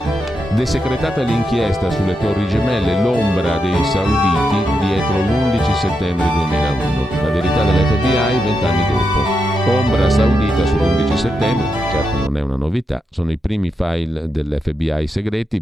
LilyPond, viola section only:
\new Staff \with { instrumentName = "Viola section" } { \time 4/4 \key d \major \tempo 4 = 98 e'16 g'16 e'16 g'16 e'16 g'16 e'16 g'16 e'16 g'16 e'16 g'16 e'16 g'16 e'16 g'16 | a'16 g'16 a'16 g'16 a'16 g'16 a'16 g'16 a'16 g'16 a'16 g'16 a'16 g'16 a'16 g'16 | a'16 fis'16 a'16 fis'16 a'16 fis'16 a'16 fis'16 a'16 fis'16 a'16 fis'16 a'16 fis'16 a'16 fis'16 | fis'2 fis'2 |
g'2 e'2 | }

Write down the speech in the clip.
desecretata l'inchiesta sulle Torri Gemelle, l'ombra dei sauditi dietro l'11 settembre 2001. La verità dell'FBI vent'anni dopo. Ombra saudita sull'11 settembre, certo non è una novità, sono i primi file dell'FBI segreti,